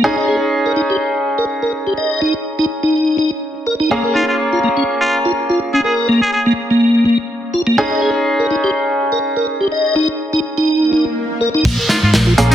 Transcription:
0.04 C#4 D#4 G#4
0.17 D#5
0.28 G#4
0.66 A#4
0.76 D#4
0.90 G4
1.38 A#4
1.62 A#4
1.87 G4
1.98 D#5
2.22 D#4
2.59 D#4
2.83 D#4
3.18 D#4
3.67 A#4
3.80 D#4
3.91 A#3 C#4 G#4
4.04 A#4
4.15 D#4 F4
4.28 F4
4.53 F4
4.64 A#3
4.77 C#4
5.01 F4
5.25 F4
5.50 F4
5.74 C#4 G#4
5.84 G#4 A#4
6.09 A#3
6.22 G#4
6.33 G#4
6.46 A#3
6.71 A#3
7.05 A#3
7.54 F4
7.67 A#3
7.78 C#4 D#4 G#4
7.91 D#5
8.02 G#4
8.40 A#4
8.51 D#4
8.64 G4
9.12 A#4
9.37 A#4
9.61 G4
9.72 D#5
9.96 D#4
10.33 D#4
10.58 D#4
10.69 swell
10.93 D#4
11.41 A#4
11.55 D#4
11.65 A#1 A#3, kick, closed hi-hat, crash, downlifter
11.79 A#4
11.89 D#4 F4, snare, closed hi-hat
12.03 G#2 F4
12.14 A#1, snare, closed hi-hat
12.27 F4
12.38 A#1 A#3 C#4 G#4, closed hi-hat
12.51 C#4 D#4, closed hi-hat

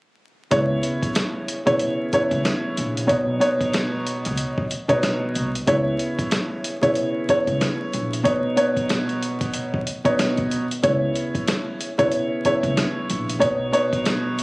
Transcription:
0.50 C#2 C#3 B3 E4 C#5, kick, closed hi-hat
0.83 closed hi-hat
1.03 kick, closed hi-hat
1.15 cross-stick, snare, closed hi-hat
1.48 closed hi-hat
1.66 B1 C#3 B3 E4 C#5, kick, closed hi-hat
1.79 closed hi-hat
2.13 C#3 B3 E4 C#5, kick, closed hi-hat
2.31 C#2, kick, closed hi-hat
2.45 cross-stick, snare, closed hi-hat
2.77 A#1, closed hi-hat
2.97 closed hi-hat
3.07 B1 B2 B3 D#4 C#5, kick, closed hi-hat
3.40 B2 B3 D#4 C#5, closed hi-hat
3.61 kick, closed hi-hat
3.73 cross-stick, snare, closed hi-hat
4.07 closed hi-hat
4.25 C#2, closed hi-hat
4.37 closed hi-hat
4.58 kick
4.71 closed hi-hat
4.88 B1 B2 B3 D#4 C#5, kick, closed hi-hat
5.03 cross-stick, snare, closed hi-hat
5.35 C2, closed hi-hat
5.55 closed hi-hat
5.67 C#2 C#3 B3 E4 C#5, kick, closed hi-hat
5.99 closed hi-hat
6.19 kick, closed hi-hat
6.31 cross-stick, snare, closed hi-hat
6.64 closed hi-hat
6.82 B1 C#3 B3 E4 C#5, kick, closed hi-hat
6.95 closed hi-hat
7.29 C#3 B3 E4 C#5, kick, closed hi-hat
7.47 C#2, kick, closed hi-hat
7.61 cross-stick, snare, closed hi-hat
7.93 A#1, closed hi-hat
8.13 closed hi-hat
8.23 B2 B3 D#4 C#5, kick, closed hi-hat
8.56 B2 B3 D#4 C#5, closed hi-hat
8.77 kick, closed hi-hat
8.89 cross-stick, snare, closed hi-hat
9.09 closed hi-hat
9.22 closed hi-hat
9.41 kick, closed hi-hat
9.53 closed hi-hat
9.74 kick
9.87 closed hi-hat
10.04 B2 B3 D#4 C#5, kick, closed hi-hat
10.19 cross-stick, snare, closed hi-hat
10.37 kick, closed hi-hat
10.51 closed hi-hat
10.71 closed hi-hat
10.83 C#2 C#3 B3 E4 C#5, kick, closed hi-hat
11.15 closed hi-hat
11.35 kick, closed hi-hat
11.47 cross-stick, snare, closed hi-hat
11.81 closed hi-hat
11.98 B1 C#3 B3 E4 C#5, kick, closed hi-hat
12.12 closed hi-hat
12.45 C#3 B3 E4 C#5, kick, closed hi-hat
12.63 C#2, kick, closed hi-hat
12.77 cross-stick, snare, closed hi-hat
13.10 A#1, closed hi-hat
13.29 closed hi-hat
13.39 B1 B2 B3 D#4 C#5, kick, closed hi-hat
13.72 B2 B3 D#4 C#5, closed hi-hat
13.93 kick, closed hi-hat
14.06 cross-stick, snare, closed hi-hat
14.39 closed hi-hat

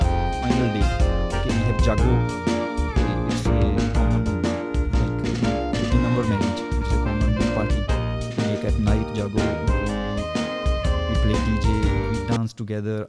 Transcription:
0.00 F1 F2 C4 D#4 F4 G#4 C5 D#5 D#6, kick, closed hi-hat
0.04 G5
0.32 C2, closed hi-hat
0.41 snare
0.49 C4 D#4 F4 G#4 C5, snare, closed hi-hat
0.81 G#1 F4 G#4 C5 F5, kick, closed hi-hat
0.90 G1
1.00 F1 C4 D#4 F4 G#4 C5 D5, kick, closed hi-hat
1.30 F1 G4 A#4 D5, closed hi-hat
1.48 G1 C4 D#4 F4 G#4 C5, snare, closed hi-hat
1.79 G#1 C5, kick, closed hi-hat
1.98 A#1 A#2 A#3 D4 F4 G#4 A#4 D5 D6, kick, closed hi-hat
2.29 F2, closed hi-hat
2.47 A#3 D4 F4 G#4 A#4 D5, snare, closed hi-hat
2.77 D2, closed hi-hat
2.87 C2
2.96 A#1 A#3 D4 F4 G#4 B4, kick, snare
3.04 C5
3.27 A#1, snare
3.45 C2 A#3 D4 F4 G#4 A#4 D5, mid tom
3.62 floor tom
3.76 G#1 A#2, snare
3.94 A#1 A#2 D4 F4 G#4 A#4, kick, closed hi-hat
4.11 closed hi-hat
4.26 F2 D4 F4 G#4 A#4, closed hi-hat
4.44 D4 F4 G#4 A#4 D5, snare, closed hi-hat
4.74 D2, kick, closed hi-hat
4.85 C2
4.93 A#1 D4 F4 G#4 A#4, kick, snare
5.24 A#1, snare
5.33 snare
5.42 C2 D4 F4 G#4 A#4 D5 F5, snare
5.73 G#1 D5, snare
5.82 snare
5.91 A#1 A#2 A#3 D4 F4 A#4 C5 D5 D6, kick, crash
6.23 F2 A#4, closed hi-hat
6.41 A#3 D4 F4 A#4 D5, snare, closed hi-hat
6.57 snare
6.72 D2, kick, closed hi-hat
6.81 C2 A#4
6.90 A#3 D4 F4 A#4, kick, closed hi-hat
7.05 G4 A4 C5
7.21 A#1, kick, closed hi-hat
7.29 D5
7.38 A#1 A#3 D4 F4 A#4 C5 D5, snare, closed hi-hat
7.70 G#1 D5, kick, closed hi-hat
7.88 A#1 D#2 A#3 D#4 G4 G#4 A#4 C5 D#5 D#6, kick, closed hi-hat
8.21 closed hi-hat
8.30 snare
8.37 A#3 D#4 G4 A#4 D#5, snare, closed hi-hat
8.54 snare
8.69 G2, kick, closed hi-hat
8.78 D#2
8.87 D2 A#3 D#4 G4 A#4, kick, closed hi-hat
9.18 D2, closed hi-hat
9.36 D#2 A#3 D#4 F4 G4 A#4 D#5, snare, closed hi-hat
9.67 G#1 G2 C4 D#4 G#4 C5 C6, kick, closed hi-hat
9.71 C5
9.86 G#2 D5, closed hi-hat
10.17 D#2 D#5, closed hi-hat
10.35 C4 D#4 G#4 A#4 C5, snare, closed hi-hat
10.66 G#2, kick, closed hi-hat
10.76 F2
10.84 D#2 C4 D#4 G#4 C5 D5, kick, closed hi-hat
11.15 C2, kick, closed hi-hat
11.33 C2 C4 D#4 G#4 C5, snare, closed hi-hat
11.64 F1 A#4, kick, closed hi-hat
11.73 closed hi-hat
11.83 G1 G2 A#3 D4 G4 A#4 D5 D6, kick, closed hi-hat
12.14 D2, closed hi-hat
12.31 A#3 D4 G4 A#4, snare, closed hi-hat

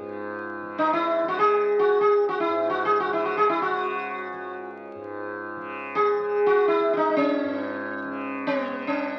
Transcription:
Already playing: C#2 C#3
0.00 G#2
0.62 C#3
0.78 D#4
0.93 E4
1.23 C#3
1.28 F#4
1.39 G#4
1.79 F#4
1.86 C#2
2.01 G#4
2.29 F#4
2.40 E4
2.47 G#2
2.70 F#4
2.85 G#4
3.00 F#4
3.08 C#3
3.13 E4
3.25 F#4
3.37 G#4
3.49 E4
3.62 F#4
3.70 C#3
4.32 C#2
4.94 G#2
5.56 C#3
5.95 G#4
6.18 C#3
6.46 F#4
6.68 E4
6.79 C#2
6.93 D#4 E4
7.10 D#4
7.17 C#4
7.43 G#2
8.04 C#3
8.47 B3
8.68 C#3
8.87 C#4

